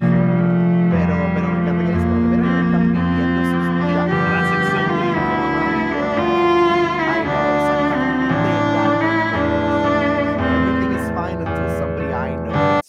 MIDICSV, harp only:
0, 0, Header, 1, 2, 480
1, 0, Start_track
1, 0, Tempo, 1041667
1, 1364, Tempo, 1132075
1, 1844, Tempo, 1050788
1, 1845, Time_signature, 4, 2, 24, 8
1, 4724, Tempo, 1067616
1, 5810, End_track
2, 0, Start_track
2, 0, Title_t, "Harp"
2, 0, Program_c, 0, 46
2, 0, Note_on_c, 0, 34, 51
2, 177, Note_on_c, 0, 58, 39
2, 418, Note_on_c, 0, 41, 38
2, 653, Note_off_c, 0, 58, 0
2, 658, Note_on_c, 0, 58, 41
2, 882, Note_off_c, 0, 41, 0
2, 887, Note_on_c, 0, 41, 40
2, 1115, Note_off_c, 0, 58, 0
2, 1121, Note_on_c, 0, 58, 44
2, 1354, Note_off_c, 0, 41, 0
2, 1359, Note_on_c, 0, 41, 44
2, 1601, Note_off_c, 0, 58, 0
2, 1606, Note_on_c, 0, 58, 43
2, 1695, Note_off_c, 0, 34, 0
2, 1849, Note_on_c, 0, 31, 54
2, 1862, Note_off_c, 0, 41, 0
2, 2101, Note_on_c, 0, 57, 44
2, 2333, Note_on_c, 0, 38, 43
2, 2555, Note_off_c, 0, 57, 0
2, 2560, Note_on_c, 0, 57, 46
2, 2790, Note_off_c, 0, 38, 0
2, 2795, Note_on_c, 0, 38, 47
2, 3029, Note_off_c, 0, 57, 0
2, 3034, Note_on_c, 0, 57, 49
2, 3280, Note_off_c, 0, 38, 0
2, 3285, Note_on_c, 0, 38, 46
2, 3370, Note_off_c, 0, 58, 0
2, 3526, Note_off_c, 0, 57, 0
2, 3532, Note_on_c, 0, 57, 48
2, 3631, Note_off_c, 0, 31, 0
2, 3763, Note_on_c, 0, 33, 64
2, 3791, Note_off_c, 0, 38, 0
2, 4001, Note_off_c, 0, 57, 0
2, 4006, Note_on_c, 0, 57, 52
2, 4236, Note_on_c, 0, 40, 48
2, 4464, Note_off_c, 0, 57, 0
2, 4469, Note_on_c, 0, 57, 55
2, 4712, Note_off_c, 0, 40, 0
2, 4718, Note_on_c, 0, 40, 54
2, 4962, Note_off_c, 0, 57, 0
2, 4967, Note_on_c, 0, 57, 52
2, 5196, Note_off_c, 0, 40, 0
2, 5201, Note_on_c, 0, 40, 57
2, 5438, Note_off_c, 0, 57, 0
2, 5444, Note_on_c, 0, 57, 53
2, 5531, Note_off_c, 0, 33, 0
2, 5685, Note_on_c, 0, 31, 69
2, 5698, Note_off_c, 0, 40, 0
2, 5810, Note_off_c, 0, 31, 0
2, 5810, Note_off_c, 0, 57, 0
2, 5810, End_track
0, 0, End_of_file